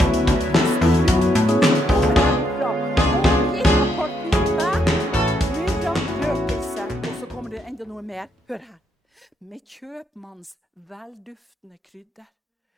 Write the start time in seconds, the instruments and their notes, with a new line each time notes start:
Already playing: analog synth pad B3 E4
0.00 analog synth bass D2, analog synth pad D3 F#3 C#4, tine electric piano B3 C#4 E4 F#4, kick, closed hi-hat
0.14 closed hi-hat
0.27 analog synth bass D2, kick, closed hi-hat
0.41 closed hi-hat
0.54 tine electric piano B3 C#4 E4 A4, snare, clap
0.67 closed hi-hat
0.81 analog synth bass E2, tine electric piano B3 C#4 E4 A4, open hi-hat
0.94 closed hi-hat
1.08 analog synth bass F#2, tine electric piano B3 C#4 E4 F#4, kick, closed hi-hat
1.21 closed hi-hat
1.35 analog synth bass A2, closed hi-hat
1.48 tine electric piano B3 C#4 E4 G#4, closed hi-hat
1.62 analog synth bass D3, snare, clap
1.75 closed hi-hat
1.89 analog synth bass C#2, analog synth pad G#3 F4, tine electric piano B3 D4 F4 G#4, kick, open hi-hat
2.02 analog synth bass D2, closed hi-hat
2.16 analog synth bass C#2, horn section F3 D4 G#4, tine electric piano B3 D4 F4 G#4, kick, snare, crash
2.97 analog synth bass C#2, horn section F3 D4 G#4, tine electric piano B3 D4 F4 G#4, kick, snare
3.24 analog synth bass C#2, horn section F3 D4 G#4, tine electric piano B3 D4 F4 G#4, kick, snare
3.65 analog synth bass C#2, horn section F3 D4 G#4, tine electric piano B3 D4 F4 G#4, kick, snare, crash
4.32 analog synth bass F#1, horn section E3 C#4 G#4, analog synth pad E3 A3 C#4 F#4 G#4, tine electric piano A3 C#4 E4 G#4, kick, closed hi-hat
4.46 closed hi-hat
4.60 closed hi-hat
4.73 analog synth bass E1, closed hi-hat
4.86 tine electric piano A3 C#4 E4 G#4, snare, clap
5.00 closed hi-hat
5.13 analog synth bass A1, horn section E3 C#4 A4, tine electric piano A3 C#4 E4 B4, kick, closed hi-hat
5.28 closed hi-hat
5.41 kick, closed hi-hat
5.54 closed hi-hat
5.67 analog synth bass F#1, tine electric piano A3 C#4 E4 G#4, kick, closed hi-hat
5.81 closed hi-hat
5.95 analog synth bass F#1, snare, clap
6.08 tine electric piano A3 C#4 E4 F#4, closed hi-hat
6.21 analog synth bass A1, analog synth pad A3 B3, tine electric piano B3 C#4 E4 F4, closed hi-hat
6.28 tine electric piano F#4
6.35 closed hi-hat
6.49 kick, closed hi-hat
6.63 closed hi-hat
6.76 closed hi-hat
6.90 analog synth bass B1, closed hi-hat
7.02 tine electric piano B3 C#4 E4 F#4, snare, clap
7.16 closed hi-hat
7.29 analog synth bass A1, tine electric piano B3 C#4 E4 F#4, kick, closed hi-hat
7.44 closed hi-hat
7.57 kick, snare
7.84 analog synth bass C#2, tine electric piano B3 C#4 E4 F#4, high tom
8.11 analog synth bass B1, mid tom
8.24 tine electric piano B3 C#4 E4 A4, mid tom
8.38 analog synth bass A#1, floor tom
8.52 floor tom